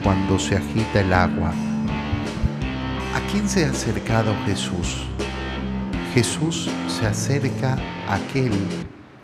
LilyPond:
<<
  \new Staff \with { instrumentName = "Distorted electric guitar" } { \clef bass \time 4/4 \key c \mixolydian \tempo 4 = 82 <d a d'>8 <d a>8 <d a d'>8 <d a>8 <d a>8 <d a d'>8 <d a>8 <c g c'>8 | <c g c'>8 <c g>8 <c g>8 <c g c'>8 <c g>8 <c g>8 <c g c'>8 <c g>8 | <f, c f>8 <f, c>8 <f, c f>8 <f, c>8 <f, c>8 <f, c f>8 <f, c>8 <f, c>8 | }
  \new Staff \with { instrumentName = "Picked electric bass" } { \clef bass \time 4/4 \key c \mixolydian d,4. f,4 d,8 r8 c,8 | c,4. c4 c,4. | f,4. a,4 f,8 r8 f,8 | }
  \new DrumStaff \with { instrumentName = "Drums" } \drummode { \time 4/4 <hho bd>4 <hho sn>8 bd8 hho8 bd8 <hho sn>8 bd8 | hho4 <hho sn>8 bd8 hho8 bd8 <hho sn>4 | <hho bd>4 <hho sn>8 bd8 hho8 bd8 sn8 sn16 sn16 | }
>>